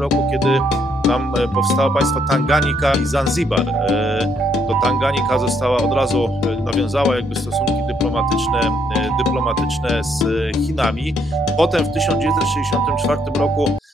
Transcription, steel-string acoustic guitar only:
0.11 D4
0.42 D4
0.71 E4
1.04 D4
1.36 C4
1.70 C4
2.01 D4
2.32 D4
2.62 E4
2.94 D4
3.26 B3
3.57 B3
3.88 D4
4.20 D4
4.54 E4
4.85 D4
5.17 B3
5.47 B3
5.79 D4
6.11 D4
6.43 E4
6.73 D4
7.05 B3
7.36 B3
7.67 D4
8.01 D4
8.31 E4
8.62 D4
8.95 C4
9.26 C4
9.57 D4
9.89 D4
10.21 E4
10.54 D4
10.84 B3
11.16 B3
11.47 muted steel-string acoustic guitar stroke
11.78 D4
12.10 E4
12.41 muted steel-string acoustic guitar stroke
12.72 B3
13.04 B3
13.35 D4
13.66 D4

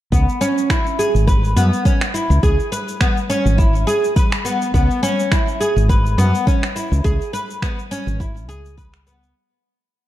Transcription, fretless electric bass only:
0.12 C#2
1.15 G#1
1.56 F#2
2.30 C#2
2.43 C#2
3.45 G#1
4.74 C#2
5.76 G#1
6.18 F#2
6.92 C#2
7.05 C#2
8.07 G#1
8.49 C#2

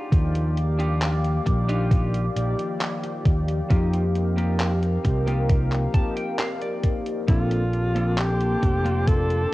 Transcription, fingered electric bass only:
0.12 D#2
1.47 A#1
2.36 A#1
3.26 D#2
3.70 F2
5.05 C2
7.28 A#1
8.63 F1

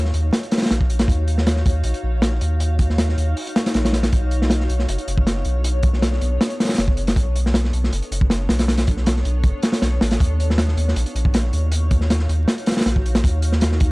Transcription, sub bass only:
Already playing: D#2
0.14 D#2
0.71 A#1
1.08 D#2
1.66 D#2
1.84 A#1
2.03 A#1
2.41 D#2
3.17 D#2
3.75 A#1
4.13 B1
4.69 B1
4.88 F#1
5.08 F#1
5.45 B1
6.21 B1
6.78 F#1
7.16 B1
7.73 B1
7.92 F#1
8.11 F#1
8.49 B1
9.25 B1
9.44 F#1
9.82 B1
10.01 A1
10.20 D#2
10.77 D#2
10.96 A#1
11.15 A#1
11.53 D#2
12.29 D#2
12.86 A#1
13.24 D#2
13.81 D#2

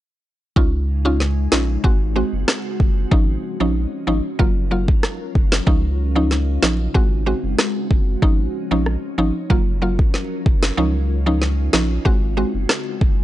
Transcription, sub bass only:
0.56 C#2
1.52 A#1
1.84 G#1
2.33 F#1
2.80 F#1
3.12 G#1
3.60 A#1
4.07 G#1
4.40 F#1
5.35 F#1
5.67 C#2
6.63 A#1
6.95 G#1
7.43 F#1
7.91 F#1
8.22 G#1
8.71 A#1
9.18 G#1
9.50 F#1
10.46 F#1
10.78 C#2
11.73 A#1
12.06 G#1
12.54 F#1
13.01 F#1

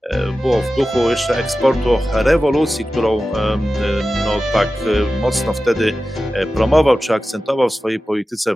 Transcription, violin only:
0.40 C5
0.80 E5
1.35 D5
1.61 C5
1.78 B4
3.61 C5
4.00 E5
4.39 D5
4.79 C5

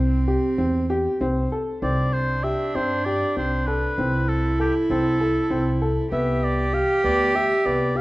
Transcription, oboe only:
1.83 D5
2.13 C5
2.44 E5
2.75 C5
3.05 D5
3.37 C5
3.66 B4
4.28 A4
4.61 G4
4.91 A4
6.13 E5
6.44 D5
6.74 F5
7.05 D5
7.36 E5
7.66 D5
7.97 F5

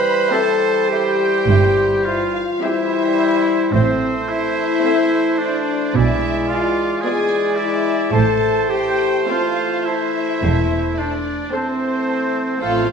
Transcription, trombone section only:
Already playing: E3 G3
2.60 E3 G3
3.74 E3 A3
5.96 E3 G#3
7.04 E3 G#3
8.15 E3 A3
11.54 E3 A3
12.60 F3 C4

